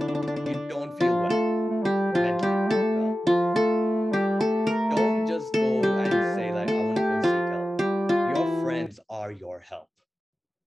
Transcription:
0.00 0.71 D3 medium
0.00 0.08 D4 medium
0.00 0.68 E4 medium
0.08 0.14 D4 soft
0.15 0.22 D4 soft
0.23 0.27 D4 soft
0.28 0.36 D4 soft
0.36 0.46 D4 soft
0.46 0.53 D4 medium
0.54 2.03 D4 soft
0.99 1.30 F3 medium
0.99 2.15 F4 medium
1.29 1.69 A3 medium
1.29 2.47 A4 medium
1.70 1.84 A3 medium
1.83 2.11 G3 medium
1.83 2.42 G4 medium
2.12 2.42 F3 medium
2.12 3.26 F4 medium
2.40 2.69 G3 medium
2.40 3.68 G4 medium
2.67 2.77 A3 medium
2.67 3.55 A4 loud
2.75 2.84 G3 medium
2.82 3.11 A3 medium
3.26 3.55 F3 medium
3.26 4.61 F4 medium
3.54 4.13 A3 medium
3.54 4.40 A4 loud
4.12 4.42 G3 medium
4.12 5.39 G4 medium
4.40 4.96 A3 medium
4.40 4.73 A4 medium
4.67 5.03 A#4 medium
4.97 5.36 A3 medium
4.97 5.53 A4 loud
5.53 5.82 A3 medium
5.53 6.67 A4 loud
5.81 6.12 G3 medium
5.81 6.05 G4 medium
6.05 6.96 G4 medium
6.10 6.16 F3 medium
6.10 7.23 F4 medium
6.15 6.25 G3 medium
6.23 6.35 F3 medium
6.33 6.42 G3 medium
6.40 6.66 F3 medium
6.64 7.24 A3 medium
6.64 7.85 A4 medium
6.96 7.79 G4 medium
7.22 7.78 F3 medium
7.22 8.09 F4 medium
7.79 8.29 G3 medium
7.79 8.86 G4 medium
8.09 8.41 F4 medium
8.27 8.38 F3 soft
8.35 8.86 E3 medium
8.35 8.86 E4 medium

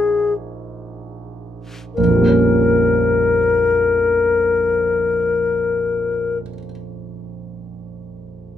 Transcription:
0.00 1.93 D#4 soft
0.00 1.94 F#4 soft
0.00 0.34 G#4 soft
0.00 1.94 G#4 soft
0.00 1.94 A#4 soft
1.95 6.41 A#1 soft
1.95 6.38 A#4 soft
2.04 6.47 F2 soft
2.10 6.53 F3 soft
2.16 6.59 G3 soft
2.22 6.65 A#3 soft
2.28 6.72 C#4 soft

